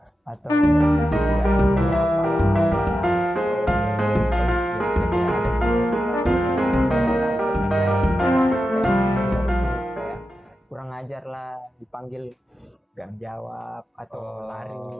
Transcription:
0.49 trombone section D4
0.63 upright bass D#2
0.80 grand piano G3 G4 A#4
0.97 trombone section A#3
1.11 upright bass A#1, grand piano D#3 D#4 D#5, trombone section G#3
1.28 trombone section G3
1.44 trombone section G3, grand piano G3 G4 A#4
1.59 upright bass C2
1.75 grand piano E3 E4 E5, trombone section F3
1.91 trombone section E3, grand piano E3 E4 E5
2.08 trombone section E3
2.24 grand piano G3 G4 A#4
2.39 upright bass G2
2.55 grand piano E3 E4 E5
2.71 upright bass G2, grand piano G3 G4 A#4
2.87 upright bass F2
3.03 grand piano F3 F4 F5
3.36 grand piano G#3 G#4 C5
3.67 upright bass G#2, grand piano F3 F4 F5
3.99 grand piano G#3 G#4 C5
4.15 upright bass A#1
4.32 grand piano F3 F4 F5
4.48 grand piano F3 F4 F5
4.80 grand piano G#3 G#4 A#4
4.96 upright bass F2
5.12 grand piano F3 F4 F5
5.28 upright bass C2, grand piano G#3 G#4 A#4
5.44 upright bass A#1
5.61 grand piano F3 F4 F5, trombone section A#3
5.92 grand piano G#3 G#4 A#4
6.10 trombone section D4
6.25 upright bass F2, grand piano F3 F4 F5, trombone section C4
6.58 grand piano G#3 G#4 A#4
6.73 upright bass C2
6.90 grand piano D#3 D#4 D#5, trombone section A#3
7.07 grand piano D#3 D#4 D#5
7.39 grand piano G3 G4 A#4
7.54 upright bass G2
7.71 grand piano D#3 D#4 D#5
7.87 grand piano G3 G4 A#4
8.03 upright bass F2
8.19 grand piano F3 F4 F5, trombone section C4
8.51 grand piano A3 A4 C5
8.69 trombone section A3
8.84 upright bass C2, grand piano F3 F4 F5, trombone section G3
9.16 grand piano A3 A4 C5
9.32 upright bass A#1
9.48 grand piano F3 F4 F5, trombone section F3
9.64 trombone section D#3, grand piano F3 F4 F5
9.96 grand piano G#3 G#4 A#4
10.13 upright bass A#1, trombone section D3
10.30 grand piano F3 F4 F5
10.45 upright bass G#1, grand piano G#3 G#4 A#4
10.61 upright bass A#1
10.77 grand piano F3 F4 F5

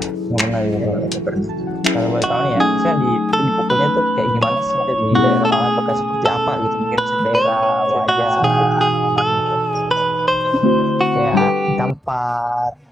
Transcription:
Already playing: ambient pad E3 A3 F#4, synth keys F#3 C#4 E4 G#4 A4
0.02 closed hi-hat
0.38 finger snap, closed hi-hat
1.12 closed hi-hat
1.49 synth keys A5
1.67 synth keys F#5
1.83 synth keys F#3 C#4 E4 G#4 B4 E5, finger snap, closed hi-hat
2.22 clean electric guitar F#4, synth keys D#5, closed hi-hat
2.55 synth keys F#3 C#4 D#4
2.60 synth keys A3, clean electric guitar G#4
3.33 clean electric guitar A4
3.70 clean electric guitar B4
4.43 clean electric guitar C#5
5.11 synth keys B2 B3 C#4
5.15 synth keys E4 G#4, clean electric guitar F#4
5.25 synth keys A3
5.45 clean electric guitar A4
5.52 clean electric guitar G#4
6.26 clean electric guitar A4
6.98 clean electric guitar B4
7.35 clean electric guitar C#5
8.09 clean electric guitar F#4
8.40 synth keys B2 E3 D#4, clean electric guitar G#4
8.46 synth keys F#4 G#5
8.81 clean electric guitar G#4
9.18 clean electric guitar A4
9.70 clean electric guitar G#4
9.91 clean electric guitar B4
10.28 clean electric guitar C5
10.62 synth keys D3 A3 C4 E4 F#4 C5
11.01 clean electric guitar F#4
11.33 synth keys G3 D4 F#5, clean electric guitar G4
11.39 synth keys A4 B4

